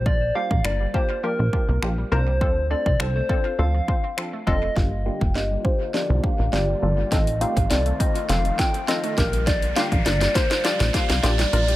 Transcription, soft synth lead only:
X:1
M:4/4
L:1/16
Q:1/4=102
K:Gm
V:1 name="Soft synth lead"
d2 f2 d2 c2 B6 c2- | c2 d d c c3 f6 e2 | z2 g2 e2 c2 d2 f2 d2 d2 | e2 f2 d2 e2 f2 g2 e2 B2 |
d2 f2 d2 c2 d2 f2 d2 d2 |]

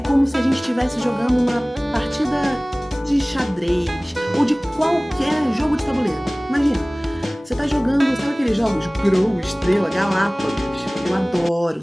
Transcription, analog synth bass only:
X:1
M:4/4
L:1/16
Q:"Swing" 1/4=125
K:Edor
V:1 name="Analog synth bass" clef=bass
D,,3 F,,2 z D,, C,, D,,2 E,,2 D,,2 C,,2 | D,,2 F,,,4 G,,,2 A,,,3 B,,, D,, z D,, _E,, | E,,3 ^G,,2 z E,, D,, E,,2 F,,2 E,,2 _E,,2 | E,,2 B,,,4 C,,2 D,,3 E,, ^G,, z =G,,, ^G,,, |
A,,,3 C,,2 z A,,, G,,, A,,,2 B,,,2 A,,,2 ^G,,,2 | A,,,2 E,,4 A,,,2 B,,,3 C,, E,,2 F,,, z |]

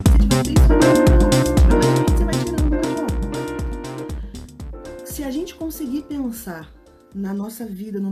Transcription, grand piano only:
X:1
M:4/4
L:1/16
Q:"Swing 16ths" 1/4=119
K:Cdor
V:1 name="Grand piano"
z4 z [DEFB] [DEFc]6- [DEFc] [DEFB] [DEFB]2- | [DEFB]4- [DEFB] [DEFc] [DEFB]4 [DEFB]4- [DEFB] [DEFB] | z4 z [CDFA] [CDFc]6- [CDFc] [CDFA] [CDFA]2- | [CDFA]4- [CDFA] [CDFc] [CDFA]4 z6 |]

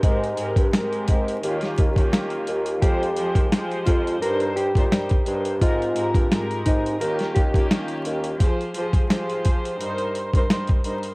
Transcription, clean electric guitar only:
X:1
M:4/4
L:1/8
Q:"Swing 16ths" 1/4=86
K:Fm
V:1 name="Clean electric guitar"
z8 | G3 F B G3 | F3 E B G z2 | z8 |]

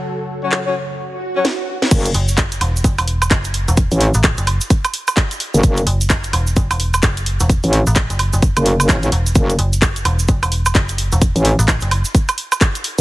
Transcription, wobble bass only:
X:1
M:4/4
L:1/16
Q:"Swing 16ths" 1/4=129
K:Emix
V:1 name="Wobble bass" clef=bass
z16 | F,,,2 z12 z2 | z A,,,2 z12 F,,, | F,,,2 z12 z2 |
z A,,,2 z6 F,,,3 A,,,2 z2 | F,,,2 z12 z2 | z A,,,2 z12 z |]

